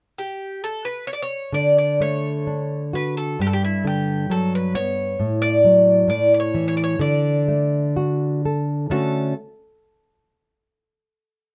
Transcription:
0.18 0.63 G4 medium
0.64 0.83 A4 medium
0.85 1.07 B4 medium
1.07 1.13 C#5 medium
1.13 1.20 D5 medium
1.22 1.54 C#5 medium
1.53 3.36 D3 medium
1.53 1.77 D5 medium
1.78 2.00 D5 medium
2.00 2.46 A3 soft
2.00 2.91 C#5 medium
2.47 2.93 D4 soft
2.93 3.39 F#4 soft
2.93 3.16 B4 medium
3.17 3.39 A4 medium
3.39 5.15 G2 medium
3.39 3.47 G4 medium
3.47 3.52 A4 medium
3.53 3.64 G4 medium
3.64 3.87 E4 medium
3.84 4.29 D3 soft
3.84 4.33 G4 medium
4.30 4.73 F#3 soft
4.30 4.54 A4 medium
4.55 4.75 B4 medium
4.75 5.18 B3 medium
4.75 5.38 C#5 medium
5.20 6.07 A2 medium
5.42 6.08 D5 medium
5.64 6.08 F#3 soft
6.08 6.97 A2 medium
6.08 6.33 D5 medium
6.34 6.39 D5 medium
6.40 6.67 C#5 medium
6.54 6.99 E3 medium
6.68 6.76 C#5 medium
6.77 6.83 D5 medium
6.84 7.01 C#5 medium
6.99 8.86 D3 medium
6.99 8.40 D5 medium
7.48 7.95 A3 soft
7.97 8.43 F#4 soft
8.45 8.90 A4 soft
8.90 9.33 D3 soft
8.90 9.33 A3 soft
8.90 9.33 C#4 soft
8.90 9.34 D4 soft
8.90 9.34 F#4 medium
8.90 9.33 A4 medium

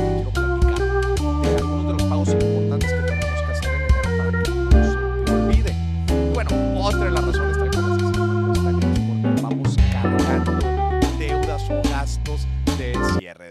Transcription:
0.00 0.34 G1 medium
0.00 0.18 E3 medium
0.00 0.18 G3 medium
0.00 0.19 D4 medium
0.00 0.19 F#4 medium
0.35 0.60 C2 medium
0.35 0.78 F4 medium
0.35 kick soft
0.35 hi-hat pedal medium
0.35 ride medium
0.62 0.69 C2 soft
0.62 kick soft
0.62 ride soft
0.76 1.16 B1 medium
0.76 1.16 G4 loud
0.76 kick soft
0.76 ride medium
1.02 ride soft
1.17 1.57 D2 medium
1.17 1.56 D4 medium
1.17 kick soft
1.17 hi-hat pedal soft
1.17 ride medium
1.43 1.56 E3 medium
1.43 1.57 A#3 medium
1.43 1.57 D4 medium
1.43 1.57 G#4 medium
1.43 snare soft
1.43 ride soft
1.58 1.98 E2 medium
1.58 2.23 D4 medium
1.58 kick soft
1.58 ride medium
1.99 2.39 F#2 medium
1.99 kick soft
1.99 hi-hat pedal medium
1.99 ride medium
2.27 2.79 E3 medium
2.27 2.79 A#3 medium
2.27 2.79 D4 medium
2.27 2.79 G#4 medium
2.40 2.80 G#2 medium
2.40 kick soft
2.40 ride medium
2.81 3.21 E2 medium
2.81 3.10 B4 medium
2.81 kick soft
2.81 hi-hat pedal medium
2.81 ride medium
3.08 3.61 D5 loud
3.08 ride soft
3.22 3.62 D#2 medium
3.22 kick soft
3.22 ride medium
3.62 3.88 D2 medium
3.62 4.06 C5 medium
3.62 kick soft
3.62 hi-hat pedal soft
3.62 ride medium
3.89 3.97 D2 soft
3.89 kick medium
3.89 ride soft
4.03 4.43 F2 medium
4.03 4.30 A#4 medium
4.03 kick soft
4.03 ride medium
4.33 4.45 A#4 medium
4.45 4.85 C2 medium
4.45 4.71 F4 medium
4.45 kick soft
4.45 hi-hat pedal medium
4.45 ride medium
4.71 4.84 A3 medium
4.71 4.85 D4 medium
4.71 4.85 F4 medium
4.71 5.50 G4 medium
4.71 kick medium
4.71 ride medium
4.85 5.25 B1 medium
5.26 5.66 A1 medium
5.26 5.51 A3 medium
5.26 5.51 D4 medium
5.26 5.51 F4 medium
5.26 kick soft
5.26 hi-hat pedal medium
5.26 ride medium
5.53 kick medium
5.53 ride soft
5.67 6.07 E2 medium
5.67 kick soft
5.67 ride medium
6.08 6.48 D2 medium
6.08 6.33 E3 soft
6.08 6.33 C4 medium
6.08 6.33 D4 medium
6.08 6.33 G#4 medium
6.08 kick soft
6.08 hi-hat pedal medium
6.08 ride medium
6.34 ride soft
6.49 6.89 A1 medium
6.49 7.64 G3 medium
6.49 7.65 C4 medium
6.49 7.65 D4 medium
6.49 kick soft
6.49 ride medium
6.90 7.30 C2 medium
6.90 7.30 F4 medium
6.90 kick soft
6.90 hi-hat pedal medium
6.90 ride medium
7.17 ride medium
7.31 7.71 D2 medium
7.31 7.75 G4 loud
7.31 kick soft
7.72 8.13 G2 medium
7.72 8.15 F4 medium
7.72 kick soft
7.72 hi-hat pedal soft
7.72 ride medium
7.99 ride soft
8.13 8.54 G#2 medium
8.13 8.79 F4 medium
8.13 kick soft
8.13 ride medium
8.54 8.95 F2 medium
8.54 kick soft
8.54 hi-hat pedal soft
8.54 ride medium
8.82 8.95 G3 medium
8.82 8.95 B3 medium
8.82 8.95 C#4 medium
8.82 ride soft
8.96 9.36 A2 medium
8.96 kick soft
8.96 ride soft
9.24 9.36 G3 medium
9.24 9.37 B3 medium
9.24 9.37 C#4 medium
9.37 9.77 C#3 medium
9.37 hi-hat pedal medium
9.37 high tom soft
9.51 high tom soft
9.65 floor tom medium
9.78 10.18 F#2 medium
9.78 kick medium
9.78 crash medium
10.04 10.43 F#3 medium
10.04 10.43 B3 medium
10.04 10.44 D4 medium
10.04 10.44 E4 medium
10.04 10.44 A4 medium
10.19 10.59 E2 medium
10.19 kick soft
10.19 snare medium
10.19 hi-hat pedal soft
10.19 ride medium
10.46 10.60 F#3 medium
10.46 10.60 B3 soft
10.46 10.60 D4 medium
10.46 10.60 E4 soft
10.46 10.60 A4 medium
10.46 ride soft
10.60 11.01 D2 medium
10.60 10.76 F#4 medium
10.60 kick soft
10.60 ride soft
10.77 10.89 G4 medium
10.90 11.05 F#4 medium
11.02 11.42 B1 medium
11.02 11.29 E4 medium
11.02 kick soft
11.02 snare medium
11.02 hi-hat pedal medium
11.02 ride medium
11.29 11.45 F#4 medium
11.29 ride soft
11.43 11.83 G1 medium
11.43 11.70 G4 medium
11.43 kick soft
11.43 ride medium
11.70 11.79 D4 medium
11.84 12.25 A#1 medium
11.84 kick soft
11.84 snare medium
11.84 hi-hat pedal soft
11.84 ride medium
12.26 12.66 C2 medium
12.26 kick soft
12.26 ride medium
12.67 12.81 E2 medium
12.67 kick soft
12.67 snare medium
12.67 hi-hat pedal soft
12.67 ride medium
12.82 12.95 C2 soft
12.94 13.08 A#1 medium
12.94 13.19 G3 medium
12.94 13.19 C4 medium
12.94 13.19 D4 medium
12.94 13.19 F4 medium
12.94 13.19 A4 medium
12.94 ride soft
13.09 13.19 F2 medium
13.09 kick soft
13.09 ride medium

